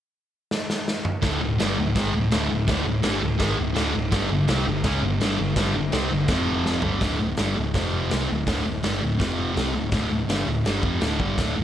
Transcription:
0.51 snare
0.70 snare
0.88 snare
1.05 mid tom
1.22 picked electric bass D1, distorted electric guitar D2 A2 D3, kick, snare, crash
1.41 picked electric bass D1, distorted electric guitar D2 A2
1.59 picked electric bass G1, distorted electric guitar G2 D3 G3, snare, crash
1.77 picked electric bass D1, distorted electric guitar D2 A2
1.95 picked electric bass G#1, distorted electric guitar G#2 D#3 G#3, kick, snare, crash
2.14 picked electric bass D1, distorted electric guitar D2 A2
2.31 picked electric bass D1, distorted electric guitar D2 A2 D3, snare, crash
2.50 picked electric bass D1, distorted electric guitar D2 A2
2.67 picked electric bass D1, distorted electric guitar D2 A2 D3, kick, snare, crash
2.85 picked electric bass D1, distorted electric guitar D2 A2
3.03 picked electric bass G1, distorted electric guitar G2 D3 G3, snare, crash
3.20 picked electric bass D1, distorted electric guitar D2 A2
3.38 picked electric bass G#1, distorted electric guitar G#2 D#3 G#3, kick, snare, crash
3.57 picked electric bass D1, distorted electric guitar D2 A2
3.74 picked electric bass D1, distorted electric guitar D2 A2 D3, snare, crash
3.94 picked electric bass D1, distorted electric guitar D2 A2
4.11 picked electric bass G1, distorted electric guitar G2 D3 G3, kick, snare, crash
4.30 picked electric bass G1, distorted electric guitar G2 D3
4.48 picked electric bass C2, distorted electric guitar C3 G3 C4, snare, crash
4.66 picked electric bass G1, distorted electric guitar G2 D3
4.84 picked electric bass C#2, distorted electric guitar C#3 G#3 C#4, kick, snare, crash
5.02 picked electric bass G1, distorted electric guitar G2 D3
5.21 picked electric bass G1, distorted electric guitar G2 D3 G3, snare, crash
5.39 picked electric bass G1, distorted electric guitar G2 D3
5.56 picked electric bass G1, distorted electric guitar G2 D3 G3, kick, snare, crash
5.74 picked electric bass G1, distorted electric guitar G2 D3
5.92 picked electric bass C2, distorted electric guitar C3 G3 C4, snare, crash
6.10 picked electric bass G1, distorted electric guitar G2 D3
6.28 picked electric bass F1, distorted electric guitar F2 C3 F3, kick, snare, crash
6.66 snare
6.82 picked electric bass G1, distorted electric guitar G2 D3 G3, floor tom
7.01 picked electric bass D1, distorted electric guitar D2 A2 D3, kick, snare, open hi-hat
7.19 picked electric bass D1, distorted electric guitar D2 A2
7.37 picked electric bass G1, distorted electric guitar G2 D3 G3, snare, open hi-hat
7.56 picked electric bass D1, distorted electric guitar D2 A2
7.74 picked electric bass F1, distorted electric guitar F2 C3 F3, kick, snare, open hi-hat
8.11 picked electric bass C2, distorted electric guitar C3 G3 C4, snare, open hi-hat
8.29 picked electric bass D1, distorted electric guitar D2 A2
8.47 picked electric bass D1, distorted electric guitar D2 A2 D3, kick, snare, open hi-hat
8.65 picked electric bass D1, distorted electric guitar D2 A2
8.83 picked electric bass G1, distorted electric guitar G2 D3 G3, snare, open hi-hat
9.01 picked electric bass D1, distorted electric guitar D2 A2
9.19 picked electric bass F1, distorted electric guitar F2 C3 F3, kick, snare, open hi-hat
9.54 picked electric bass C2, distorted electric guitar C3 G3 C4, snare, open hi-hat
9.74 picked electric bass D1, distorted electric guitar D2 A2
9.91 picked electric bass D1, distorted electric guitar D2 A2 D3, kick, snare, open hi-hat
10.10 picked electric bass D1, distorted electric guitar D2 A2
10.27 picked electric bass G1, distorted electric guitar G2 D3 G3, snare, open hi-hat
10.46 picked electric bass D1, distorted electric guitar D2 A2
10.65 picked electric bass G1, distorted electric guitar G2 D3 G3, snare, open hi-hat
10.83 picked electric bass F1, distorted electric guitar F2 C3 F3, kick
11.01 picked electric bass D1, distorted electric guitar D2 A2 D3, snare, open hi-hat
11.20 picked electric bass G1, distorted electric guitar G2 D3 G3, kick
11.38 picked electric bass D1, distorted electric guitar D2 A2 D3, kick, snare, open hi-hat
11.56 picked electric bass D1, distorted electric guitar D2 A2

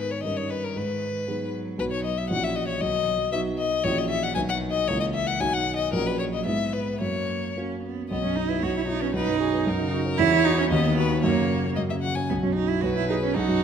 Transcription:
Already playing: grand piano G#2 B3 D#4 B4, cello D#3, violin B4
0.10 violin C#5
0.23 grand piano G2 C#4 D#4 A#4, cello D#3, violin D#5
0.36 violin C#5
0.50 violin B4
0.64 violin A#4
0.76 grand piano G#2, violin B4
1.26 cello F#3, grand piano B3 D#4 G#4
1.78 grand piano B1 B3 D#4 F#4, violin B4
1.91 violin C#5
2.04 violin D#5
2.17 violin E5
2.30 grand piano A#1 C#4 E4 F#4, cello E3, violin F#5
2.43 violin E5
2.56 violin D#5
2.68 violin C#5
2.80 grand piano B1, cello D#3, violin D#5
3.07 cello F#3
3.32 cello F#3, grand piano B3 D#4 F#4, violin E5
3.58 violin D#5
3.83 grand piano A#1 C#4 E4 F#4, cello E3, violin C#5
3.98 violin D#5
4.10 violin E5
4.23 violin F#5
4.35 grand piano B1 B3 D#4 F#4, cello D#3, violin G#5
4.49 violin F#5
4.70 violin D#5
4.87 grand piano C#2 A#3 C#4 E4, cello E3, violin C#5
5.00 violin D#5
5.14 violin E5
5.27 violin F#5
5.39 grand piano B1 F#3 D#4 F#4, cello D#3, violin G#5
5.53 violin F#5
5.76 violin D#5
5.92 grand piano A#1 F#3 C#4 F#4, cello F#3, violin A#4
6.06 violin B4
6.19 violin C#5
6.33 violin D#5
6.45 grand piano G#2 G#3 B3 E4, cello B3, violin E5
6.73 violin B4
6.99 grand piano F#2, cello A#3, violin C#5
7.56 grand piano A#3 C#4 F#4, cello C#4
7.84 cello B3
8.10 grand piano B1, cello B3, violin D#5
8.23 grand piano F#2, cello C#4
8.36 cello D#4, grand piano D#4
8.49 grand piano B3, cello E4
8.62 grand piano B1, cello F#4, violin C#5
8.75 grand piano B2, cello E4
8.88 cello D#4, grand piano E4
9.01 grand piano B3, cello C#4
9.13 grand piano B1, cello D#4, violin B4
9.27 grand piano F#2
9.40 grand piano F#4, violin G#4
9.54 grand piano B3
9.66 grand piano F#2, violin A#4
9.80 grand piano C#3
9.93 grand piano F#4
10.06 grand piano C#4
10.18 grand piano E2, cello E4, violin C#5
10.32 grand piano E3
10.45 cello D#4, grand piano F#4
10.58 grand piano C#4, cello C#4
10.70 grand piano D#2, cello B3, violin D#5
10.85 grand piano D#3
10.97 grand piano F#4, violin B4
11.10 grand piano D#4
11.22 grand piano F#2, cello A#3, violin C#5
11.37 grand piano C#3
11.51 grand piano F#4
11.65 grand piano C#4
11.76 grand piano F#2, violin D#5
11.90 grand piano C#3, violin E5
12.01 grand piano F#4, violin F#5
12.15 grand piano C#4, violin G#5
12.30 grand piano B1, cello B3
12.43 grand piano F#2, cello C#4
12.55 cello D#4, grand piano F#4
12.69 grand piano D#4, cello E4
12.81 grand piano B1, cello F#4, violin B4
12.96 grand piano B2, cello E4
13.09 cello D#4, grand piano G#4
13.23 grand piano B3, cello C#4
13.35 grand piano B1, cello D#4, violin F#4
13.48 grand piano F#2

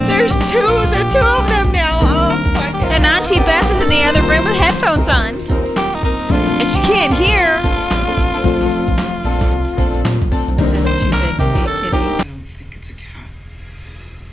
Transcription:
Already playing: fm electric piano F3 A3 C4 D4, tenor saxophone C4
0.03 snare, closed hi-hat
0.14 closed hi-hat
0.30 analog synth bass A1, tenor saxophone G4, kick, closed hi-hat
0.41 snare, clap, closed hi-hat
0.57 closed hi-hat
0.68 analog synth bass A#1, tenor saxophone F4, closed hi-hat
0.84 kick, snare, closed hi-hat
0.94 analog synth bass A#2, tenor saxophone G4, closed hi-hat
1.11 analog synth bass A#1, closed hi-hat
1.21 kick, closed hi-hat
1.38 analog synth bass C2, closed hi-hat
1.48 analog synth bass A#1, snare, clap, closed hi-hat
1.64 analog synth bass A1, kick, closed hi-hat
1.75 kick, closed hi-hat
1.91 analog synth bass A#1, closed hi-hat
2.01 analog synth bass C2, fm electric piano D#3 G3 A#3 D4, string section C4 D#4 A#4, kick, closed hi-hat
2.18 snare, closed hi-hat
2.28 tenor saxophone A#4, closed hi-hat
2.45 analog synth bass D#2, kick, closed hi-hat
2.55 snare, clap, closed hi-hat
2.71 tenor saxophone G4, closed hi-hat
2.81 analog synth bass C2, string section C4 D#4 A#4, tenor saxophone F4, kick, closed hi-hat
2.98 kick, snare, closed hi-hat
3.09 tenor saxophone D#4, closed hi-hat
3.25 analog synth bass G1, tenor saxophone F4, closed hi-hat
3.35 analog synth bass G1, string section C4 D#4 A#4, tenor saxophone G4, kick, closed hi-hat
3.52 closed hi-hat
3.62 analog synth bass A#1, snare, clap, closed hi-hat
3.78 string section C4 D#4 A#4, tenor saxophone A4, closed hi-hat
3.88 analog synth bass B1, tenor saxophone A#4, kick, closed hi-hat
4.05 string section C4 D#4 A#4, tenor saxophone C5, closed hi-hat
4.15 analog synth bass C2, fm electric piano D#3 G3 A#3 F4, string section C4 D#4 A#4, kick, closed hi-hat
4.32 snare, closed hi-hat
4.42 closed hi-hat
4.59 analog synth bass A#1, kick, closed hi-hat
4.69 snare, clap, closed hi-hat
4.86 closed hi-hat
4.96 analog synth bass D2, string section C4 D#4 A#4, kick, closed hi-hat
5.12 kick, snare, closed hi-hat
5.23 closed hi-hat
5.39 analog synth bass D#2, closed hi-hat
5.49 analog synth bass D#2, string section C4 D#4 A#4, kick, closed hi-hat
5.66 closed hi-hat
5.76 tenor saxophone G4, snare, clap, closed hi-hat
5.93 tenor saxophone D#4, closed hi-hat
6.03 string section C4 D#4 A#4, tenor saxophone D#4, kick, closed hi-hat
6.20 closed hi-hat
6.29 analog synth bass A#1, fm electric piano F3 A3 C4 D4, string section C4 D4 A4, tenor saxophone F4, kick, closed hi-hat
6.47 snare, closed hi-hat
6.57 closed hi-hat
6.74 analog synth bass D2, tenor saxophone G4, kick, closed hi-hat
6.84 snare, clap, closed hi-hat
7.00 closed hi-hat
7.10 analog synth bass A#1, string section C4 D4 A4, tenor saxophone F4, kick, open hi-hat
7.27 kick, snare, closed hi-hat
7.38 closed hi-hat
7.54 analog synth bass G1, closed hi-hat
7.64 analog synth bass G1, string section C4 D4 A4, kick, closed hi-hat
7.81 closed hi-hat
7.91 analog synth bass A1, snare, clap, closed hi-hat
8.07 string section C4 D4 A4, closed hi-hat
8.17 analog synth bass A1, kick, open hi-hat
8.34 string section C4 D4 A4, closed hi-hat
8.44 analog synth bass A#1, fm electric piano F3 A3 C4 F4, string section C4 D4 A4, kick, closed hi-hat
8.61 snare, closed hi-hat
8.71 closed hi-hat
8.88 analog synth bass A1, kick, closed hi-hat
8.98 snare, clap, closed hi-hat
9.14 closed hi-hat
9.24 analog synth bass A#1, string section C4 D4 A4, open hi-hat
9.41 kick, snare, closed hi-hat
9.51 analog synth bass C2, closed hi-hat
9.68 closed hi-hat
9.78 analog synth bass A#1, string section C4 D4 A4, kick, closed hi-hat
9.94 analog synth bass A#1, closed hi-hat
10.05 analog synth bass A#2, snare, clap, closed hi-hat
10.21 analog synth bass A#1, kick, closed hi-hat
10.31 string section C4 D4 A4, kick, open hi-hat
10.48 analog synth bass B1, closed hi-hat
10.58 analog synth bass C2, fm electric piano D#3 G3 A#3 D4, string section C4 D#4 A#4, kick, closed hi-hat, crash, cowbell
10.75 snare, closed hi-hat
10.85 tenor saxophone C5, closed hi-hat, cowbell
11.02 kick, closed hi-hat
11.12 analog synth bass C2, tenor saxophone A#4, snare, clap, closed hi-hat, cowbell
11.28 closed hi-hat
11.38 analog synth bass C3, string section C4 D#4 A#4, tenor saxophone G4, kick, open hi-hat
11.55 kick, snare, closed hi-hat
11.65 tenor saxophone A4, closed hi-hat, cowbell
11.82 closed hi-hat
11.92 string section C4 D#4 A#4, tenor saxophone G4, kick, closed hi-hat, cowbell
12.09 closed hi-hat
12.19 analog synth bass C2, snare, closed hi-hat, cowbell

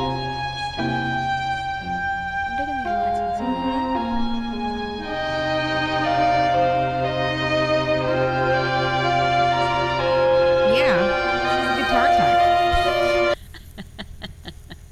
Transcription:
Already playing: cello C3, viola C4, violin F4 G#5
0.78 cello C3, viola A#3, violin E4 G5
1.81 cello F2, violin G5
2.85 viola G#3, violin F4 F5
3.40 viola C4, violin A#5
3.95 viola A#3, violin F4 G#5
4.52 viola G#3
5.06 cello C3, viola D#4, violin D#5 G5
6.04 violin D5 F5
6.54 violin C5
7.04 viola D#4, violin D#5
8.03 viola F4, violin C5 G5
8.54 violin D5
9.04 viola F4, violin F5
9.52 violin A#5
9.99 viola F4, violin C5 G#5
10.95 cello B2, viola F4, violin D5 G5
11.45 violin D#5
11.91 viola F4, violin D5 F5
12.40 violin D#5
12.85 viola F4, violin D5

